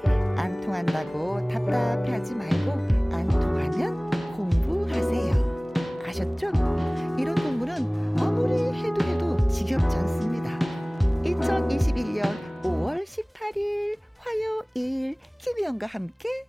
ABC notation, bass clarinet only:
X:1
M:4/4
L:1/16
Q:"Swing 16ths" 1/4=74
K:E
V:1 name="Bass clarinet" clef=bass
=G,,2 z4 B,,4- B,, z G,,2 D,,2 | E,,2 z4 D,,4- D,, z3 D,, z | E,,2 z4 G,,4- G,, z E,,2 D,,2 | E,,2 z4 D,,4- D,, z3 D,, z |]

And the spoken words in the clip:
안 통한다고 답답해 하지 말고 안 통하면 공부하세요. 아셨죠? 이런 공부는 아무리 해도 해도 지겹지 않습니다. 2021년 5월 18일 화요일 김희영과 함께